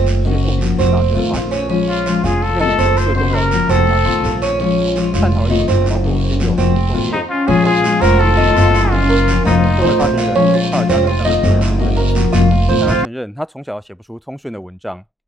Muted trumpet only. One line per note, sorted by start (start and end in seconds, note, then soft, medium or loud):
1.89 2.26 F4 medium
2.24 2.44 G#4 medium
2.42 2.60 A4 medium
2.61 2.99 A4 loud
2.97 3.15 C5 loud
3.16 3.36 C5 loud
3.34 3.72 A#4 loud
3.70 4.42 A4 medium
7.12 7.20 D#4 medium
7.30 7.49 F4 medium
7.48 7.65 G#4 medium
7.66 8.03 G#4 loud
8.01 8.21 A#4 loud
8.20 8.92 A4 loud
8.91 9.45 F4 medium
9.46 10.14 D#4 medium
12.87 13.05 F4 medium